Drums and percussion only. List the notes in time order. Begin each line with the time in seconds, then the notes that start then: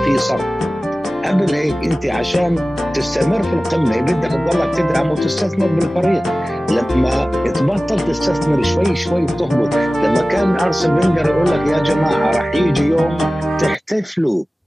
0.18 high bongo, high conga, maracas
0.40 high conga, maracas
0.61 high bongo, low bongo, high conga, maracas
0.83 high conga, maracas
1.05 high bongo, high conga, maracas
1.26 high bongo, high conga, maracas
1.47 high bongo, high conga, maracas
1.69 high bongo, high conga, maracas
1.91 high bongo, high conga, maracas
2.13 high conga, maracas
2.34 high bongo, low bongo, high conga, maracas
2.56 high bongo, high conga, maracas
2.78 high bongo, high conga, maracas
3.00 high conga, maracas
3.21 high bongo, high conga, maracas
3.43 high conga, maracas
3.65 high bongo, high conga, maracas
3.86 high conga, maracas
4.08 high bongo, low bongo, high conga, maracas
4.30 high conga, maracas
4.51 high bongo, high conga, maracas
4.73 high bongo, high conga, maracas
4.95 high bongo, high conga, maracas
5.16 high bongo, high conga, maracas
5.38 high bongo, high conga, maracas
5.60 high conga, maracas
5.81 high bongo, low bongo, high conga, maracas
6.03 high bongo, high conga, maracas
6.25 high bongo, high conga, maracas
6.47 high conga, maracas
6.68 high bongo, high conga, maracas
6.90 high conga, maracas
7.11 high bongo, high conga, maracas
7.33 high conga, maracas
7.55 high bongo, low bongo, high conga, maracas
7.76 high conga, maracas
7.97 high bongo, high conga, maracas
8.20 high bongo, high conga, maracas
8.41 high bongo, high conga, maracas
8.64 high bongo, high conga, maracas
8.85 high bongo, high conga, maracas
9.06 high conga, maracas
9.28 high bongo, low bongo, high conga, maracas
9.50 high bongo, high conga, maracas
9.65 low bongo
9.72 high bongo, high conga, maracas
9.94 high conga, maracas
10.15 high bongo, high conga, maracas
10.37 high conga, maracas
10.59 high bongo, high conga, maracas
10.80 high conga, maracas
11.02 high bongo, low bongo, high conga, maracas
11.24 high conga, maracas
11.46 high bongo, high conga, maracas
11.67 high bongo, high conga, maracas
11.89 high bongo, high conga, maracas
12.11 high bongo, high conga, maracas
12.33 high bongo, high conga, maracas
12.55 high conga, maracas
12.76 high bongo, low bongo, high conga, maracas
12.98 high bongo, high conga, maracas
13.20 high bongo, maracas
13.42 high conga, maracas
13.63 high bongo, high conga, maracas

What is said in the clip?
في صرف. قبل هيك أنت عشان تستمر في القمة. بدك تضلك تدعم وتستثمر بالفريق. لما تبطل تستثمر شوي شوي بتهبط. لما كان أرسن فينجر يقول لك يا جماعة راح يجي يوم تحتفلوا